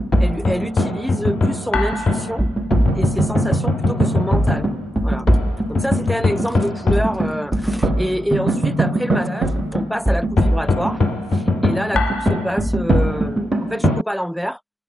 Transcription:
0.12 taiko medium
0.12 taiko low-mid medium
0.12 taiko high medium
0.45 taiko low-mid medium
0.45 taiko high soft
0.62 taiko high soft
0.77 taiko low-mid loud
0.77 taiko high medium
1.09 taiko low-mid medium
1.09 taiko high medium
1.25 taiko low-mid medium
1.25 taiko high medium
1.41 taiko low-mid loud
1.41 taiko high medium
1.74 taiko rim medium
1.74 taiko medium
1.74 taiko high medium
1.92 taiko high medium
2.06 taiko low-mid loud
2.06 taiko high medium
2.39 taiko medium
2.39 taiko high soft
2.56 taiko high medium
2.71 taiko medium
2.71 taiko low-mid medium
2.71 taiko mid medium
2.71 taiko high medium
2.86 taiko low-mid medium
2.86 taiko mid medium
3.03 taiko low-mid medium
3.03 taiko mid medium
3.03 taiko high medium
3.18 taiko low-mid medium
3.18 taiko mid medium
3.18 taiko high soft
3.35 taiko low-mid medium
3.35 taiko mid medium
3.35 taiko high medium
3.51 taiko low-mid medium
3.51 taiko mid medium
3.68 taiko low-mid medium
3.68 taiko mid medium
3.84 taiko low-mid medium
3.84 taiko mid medium
3.84 taiko high medium
4.00 taiko low-mid medium
4.00 taiko mid medium
4.00 taiko high medium
4.15 taiko low-mid medium
4.15 taiko mid medium
4.31 taiko medium
4.31 taiko low-mid medium
4.31 taiko mid medium
4.31 taiko high medium
4.47 taiko low-mid medium
4.47 taiko mid medium
4.47 taiko high soft
4.64 taiko high medium
4.96 taiko medium
4.96 taiko high medium
5.11 taiko high medium
5.27 taiko loud
5.27 taiko low-mid medium
5.27 taiko high medium
5.60 taiko high medium
5.75 taiko low-mid medium
5.75 taiko high medium
5.91 taiko low-mid medium
5.91 taiko high medium
6.07 taiko low-mid medium
6.24 taiko low-mid loud
6.24 taiko high medium
6.40 taiko high medium
6.55 taiko low-mid loud
6.55 taiko high medium
6.87 taiko medium
6.87 taiko low-mid loud
6.87 taiko high medium
7.04 taiko high medium
7.20 taiko high medium
7.52 taiko medium
7.52 taiko high medium
7.68 taiko high medium
7.83 taiko medium
7.83 taiko mid loud
7.83 taiko high medium
8.31 taiko mid medium
8.31 taiko high medium
8.46 taiko mid medium
8.46 taiko high medium
8.63 taiko mid medium
8.79 taiko mid medium
8.79 taiko high medium
8.96 taiko high medium
9.10 taiko mid loud
9.10 taiko high medium
9.41 taiko medium
9.41 taiko mid medium
9.59 taiko high medium
9.75 taiko high medium
10.06 taiko medium
10.06 taiko high medium
10.23 taiko high medium
10.37 taiko loud
10.37 taiko low-mid loud
10.37 taiko high medium
10.69 taiko low-mid loud
10.69 taiko high medium
10.85 taiko high medium
11.00 taiko low-mid loud
11.00 taiko high medium
11.32 taiko low-mid medium
11.32 taiko high medium
11.48 taiko low-mid medium
11.48 taiko high medium
11.63 taiko low-mid loud
11.63 taiko high medium
11.94 taiko rim medium
11.94 taiko medium
11.94 taiko high medium
12.10 taiko high medium
12.26 taiko low-mid medium
12.26 taiko high medium
12.58 taiko medium
12.58 taiko high medium
12.73 taiko high medium
12.90 taiko medium
12.90 taiko low-mid medium
12.90 taiko mid loud
12.90 taiko high medium
13.21 taiko high medium
13.36 taiko high medium
13.52 taiko high medium
13.84 taiko low-mid loud
13.84 taiko mid medium
13.84 taiko high medium

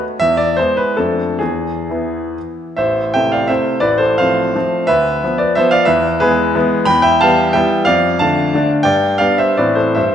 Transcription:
0.00 0.16 A3 soft
0.00 0.17 B3 soft
0.00 0.17 F#4 soft
0.20 0.57 E2 medium
0.20 0.38 E5 loud
0.37 0.57 D5 medium
0.57 0.94 G#3 soft
0.57 0.94 B3 soft
0.57 0.95 E4 soft
0.57 0.77 C5 medium
0.77 0.97 B4 medium
0.97 1.39 F2 soft
0.97 1.37 A3 soft
0.97 1.37 D4 soft
0.97 1.40 A4 medium
1.39 1.87 E2 soft
1.39 2.35 G#4 medium
1.90 2.75 E3 soft
1.90 2.76 B3 soft
1.90 2.76 E4 soft
2.77 3.13 A1 medium
2.77 3.12 C5 medium
2.77 3.13 E5 medium
3.14 3.47 C3 soft
3.14 3.47 A3 soft
3.14 3.47 E4 soft
3.14 3.31 E5 medium
3.14 3.32 G5 medium
3.32 3.48 D5 soft
3.32 3.49 F5 medium
3.48 3.79 C3 soft
3.48 3.79 A3 soft
3.48 3.80 E4 soft
3.48 3.80 C5 medium
3.48 3.81 E5 medium
3.80 4.19 A1 medium
3.80 3.99 B4 medium
3.80 4.00 D5 medium
3.98 4.18 A4 medium
3.98 4.17 C5 medium
4.18 4.52 F3 soft
4.18 4.52 A3 soft
4.18 4.52 C4 soft
4.18 4.83 C5 medium
4.18 4.87 F5 medium
4.56 4.85 F3 soft
4.56 4.85 A3 soft
4.56 4.85 C4 soft
4.87 5.22 D2 medium
4.87 5.36 B4 medium
4.87 5.39 E5 medium
5.24 5.54 F3 soft
5.24 5.54 B3 soft
5.38 5.55 B4 medium
5.38 5.55 D5 medium
5.55 5.85 F3 soft
5.55 5.85 B3 medium
5.55 5.71 C5 medium
5.55 5.72 E5 medium
5.71 5.86 D5 medium
5.71 5.87 F5 medium
5.85 6.20 E2 medium
5.85 6.18 B4 medium
5.85 6.20 E5 medium
6.20 6.52 E3 soft
6.20 6.53 G#3 soft
6.20 6.53 B3 medium
6.20 6.83 G#4 medium
6.20 6.87 B4 medium
6.55 6.84 E3 medium
6.55 6.84 G#3 medium
6.55 6.85 B3 medium
6.85 7.20 E2 medium
6.85 7.01 G5 medium
6.85 7.03 B5 loud
7.02 7.19 E5 medium
7.02 7.20 G5 medium
7.21 7.52 E3 soft
7.21 7.52 G3 soft
7.21 7.53 B3 medium
7.21 7.53 F5 medium
7.21 7.55 A5 medium
7.53 7.84 E3 medium
7.53 7.84 G3 medium
7.53 7.84 B3 medium
7.53 7.84 E5 medium
7.53 7.86 G5 medium
7.85 8.19 F2 medium
7.85 8.18 D5 medium
7.85 8.18 F5 medium
8.19 8.51 D3 soft
8.19 8.51 A3 soft
8.19 8.52 D4 medium
8.19 8.67 F5 medium
8.19 8.70 A5 medium
8.54 8.83 D3 medium
8.54 8.84 A3 medium
8.54 8.84 D4 medium
8.83 9.19 G2 medium
8.83 9.17 D5 medium
8.83 9.19 G5 medium
9.18 9.54 G3 soft
9.18 9.54 B3 soft
9.18 9.55 D4 soft
9.18 9.37 D5 medium
9.18 9.38 F5 medium
9.38 9.57 C5 medium
9.38 9.58 E5 medium
9.57 9.95 A2 medium
9.57 9.92 E3 soft
9.57 9.93 C4 soft
9.57 9.76 B4 medium
9.57 9.76 D5 medium
9.75 9.94 A4 soft
9.75 9.94 C5 medium
9.95 10.15 G2 medium
9.95 10.15 C5 medium
9.95 10.15 E5 medium

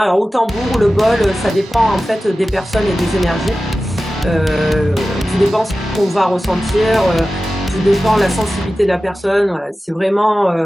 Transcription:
0.49 0.72 B0 medium
0.49 0.73 B1 medium
0.49 0.74 F#2 loud
0.49 0.74 B2 loud
0.49 kick loud
0.49 china medium
0.74 0.97 B0 medium
0.74 0.94 B1 medium
0.74 0.95 F#2 medium
0.74 kick loud
0.99 1.22 C1 loud
0.99 1.23 C2 medium
0.99 1.24 G2 loud
0.99 1.24 C3 loud
0.99 snare loud
0.99 china medium
1.24 1.47 B0 medium
1.24 1.48 B1 medium
1.24 1.48 F#2 loud
1.24 1.49 B2 loud
1.24 kick loud
1.49 muted picked electric bass stroke soft
1.49 muted distorted electric guitar stroke medium
1.49 china medium
1.74 1.97 C1 loud
1.74 1.98 C2 medium
1.74 1.98 G2 loud
1.74 1.99 C3 loud
1.74 kick loud
1.98 snare loud
1.98 china medium
2.48 kick loud
2.48 china medium
2.73 2.97 B0 medium
2.73 2.98 B1 loud
2.73 2.98 F#2 loud
2.73 2.98 B2 loud
2.73 kick loud
2.98 3.22 G1 medium
2.98 3.22 G2 medium
2.98 3.23 D3 loud
2.98 3.23 G3 loud
2.98 snare loud
2.98 china medium
3.23 3.47 C1 medium
3.23 3.47 C2 medium
3.23 3.47 G2 medium
3.23 3.48 C3 loud
3.23 kick loud
3.48 3.71 B0 loud
3.48 3.72 B1 loud
3.48 3.72 F#2 loud
3.48 3.72 B2 loud
3.48 kick loud
3.48 china medium
3.73 3.96 B0 medium
3.73 3.93 B1 medium
3.73 3.93 F#2 medium
3.73 kick medium
3.97 4.20 D1 loud
3.97 4.22 D2 loud
3.97 4.22 A2 loud
3.97 4.22 D3 loud
3.97 snare loud
3.97 china medium
4.22 4.46 B0 medium
4.22 4.42 B1 medium
4.22 4.43 F#2 medium
4.22 kick loud
4.47 4.70 B0 medium
4.47 4.71 B1 loud
4.47 4.71 F#2 loud
4.47 4.72 B2 loud
4.47 kick loud
4.47 china medium
4.72 4.95 B0 medium
4.72 4.92 B1 medium
4.72 4.92 F#2 medium
4.72 kick loud
4.97 5.20 C1 loud
4.97 5.21 C2 loud
4.97 5.21 G2 loud
4.97 5.21 C3 loud
4.97 snare loud
4.97 china medium
5.21 5.45 B0 loud
5.21 5.44 B1 medium
5.21 5.46 F#2 loud
5.21 5.46 B2 loud
5.21 kick loud
5.46 muted distorted electric guitar stroke medium
5.46 muted picked electric bass stroke soft
5.46 china medium
5.70 5.94 C1 medium
5.70 5.94 C2 loud
5.70 5.95 G2 loud
5.70 5.95 C3 loud
5.70 kick loud
5.95 snare loud
5.95 china medium
6.44 6.68 D1 medium
6.44 6.68 D2 loud
6.44 6.69 A2 loud
6.44 6.69 D3 loud
6.44 kick loud
6.44 china medium
6.68 6.92 F#1 medium
6.68 6.93 F#2 medium
6.68 6.93 C#3 loud
6.68 6.94 F#3 loud
6.68 kick loud
6.94 7.17 B0 loud
6.94 7.18 B1 medium
6.94 7.17 F#2 loud
6.94 7.18 B2 loud
6.94 snare loud
6.94 china medium
7.19 7.65 F#1 medium
7.19 7.67 F#2 medium
7.19 7.68 C#3 loud
7.19 7.68 F#3 loud
7.19 kick loud
7.44 china medium
7.68 7.91 G1 medium
7.68 7.92 G2 loud
7.68 7.92 D3 loud
7.68 7.92 G3 loud
7.68 kick loud
7.92 8.38 F#1 loud
7.92 8.41 F#2 medium
7.92 8.41 C#3 medium
7.92 8.41 F#3 loud
7.92 snare medium
8.05 snare medium
8.17 snare loud
8.30 snare loud
8.41 8.65 B0 medium
8.41 8.62 B1 loud
8.41 8.62 F#2 loud
8.41 8.62 B2 loud
8.41 snare loud
8.41 floor tom loud
8.41 crash medium

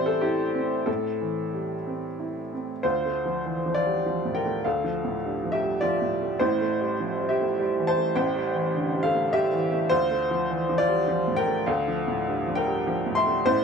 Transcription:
0.00 0.83 A2 medium
0.00 0.90 E3 medium
0.00 0.89 G3 medium
0.00 0.41 C4 medium
0.00 0.90 C5 loud
0.00 0.90 D5 loud
0.00 0.90 E5 loud
0.06 0.22 A4 medium
0.21 0.74 E4 medium
0.21 0.87 G4 medium
0.55 1.07 C4 soft
0.86 2.79 A2 medium
0.86 2.51 A4 medium
1.21 1.74 E3 soft
1.54 2.06 G3 soft
1.87 2.39 C4 soft
2.20 2.71 E4 soft
2.53 2.84 C4 soft
2.83 4.61 D2 medium
2.83 3.72 F4 medium
2.83 3.75 C5 medium
3.05 3.38 A3 medium
3.25 3.58 F3 soft
3.46 3.66 E3 soft
3.66 3.98 F3 soft
3.74 4.31 F4 medium
3.74 4.35 D5 loud
3.86 4.05 G3 soft
4.06 4.37 F3 medium
4.25 4.57 A2 soft
4.35 4.63 A#4 medium
4.35 4.64 G5 medium
4.46 4.77 A3 medium
4.64 6.37 D2 medium
4.64 5.49 A4 medium
4.64 5.53 F5 medium
4.84 5.16 F3 medium
5.04 5.36 A2 soft
5.25 5.44 G2 soft
5.44 5.75 F3 soft
5.52 5.80 G4 medium
5.52 5.82 E5 medium
5.62 5.82 G3 soft
5.81 6.13 F3 medium
5.81 6.37 F4 medium
5.81 6.40 D5 loud
6.02 6.33 A2 soft
6.22 6.41 A3 soft
6.40 8.12 A1 medium
6.40 8.13 A2 medium
6.40 7.26 E4 medium
6.40 7.29 C5 medium
6.61 6.92 A3 medium
6.80 7.12 G3 soft
7.00 7.20 F3 soft
7.20 7.51 G3 soft
7.29 7.84 G4 medium
7.29 7.87 E5 medium
7.41 7.60 A3 soft
7.59 7.90 G3 medium
7.79 8.10 E3 medium
7.87 8.15 C5 medium
7.87 8.17 A5 loud
7.97 8.28 A3 medium
8.15 9.87 A1 medium
8.15 9.87 A2 medium
8.15 9.01 C5 medium
8.15 9.04 G5 loud
8.36 8.67 G3 medium
8.55 8.87 E3 medium
8.75 8.95 D3 soft
8.94 9.26 G3 medium
9.03 9.31 A4 medium
9.03 9.33 F5 loud
9.15 9.34 A3 medium
9.33 9.64 G3 medium
9.33 9.87 G4 medium
9.33 9.91 E5 loud
9.53 9.83 E3 medium
9.72 9.91 A3 medium
9.89 11.64 D2 medium
9.89 10.75 F4 medium
9.89 10.79 C5 loud
10.11 10.42 A3 medium
10.31 10.62 F3 medium
10.50 10.70 E3 medium
10.69 11.01 F3 medium
10.78 11.34 F4 medium
10.78 11.37 D5 loud
10.89 11.08 G3 soft
11.08 11.40 F3 medium
11.28 11.60 A2 soft
11.36 11.65 A#4 medium
11.36 11.67 G5 loud
11.47 11.79 A3 medium
11.66 13.44 D2 medium
11.66 12.53 A4 medium
11.66 12.57 F5 medium
11.88 12.20 F3 medium
12.08 12.39 A2 medium
12.28 12.48 G2 medium
12.47 12.79 F3 medium
12.55 13.13 A#4 medium
12.55 13.17 G5 loud
12.67 12.87 G3 medium
12.87 13.19 F3 medium
13.06 13.39 A2 medium
13.15 13.45 E5 medium
13.15 13.47 C6 loud
13.27 13.47 A3 medium
13.46 13.63 A1 medium
13.46 13.63 A2 medium
13.46 13.63 E4 medium
13.46 13.63 C5 loud

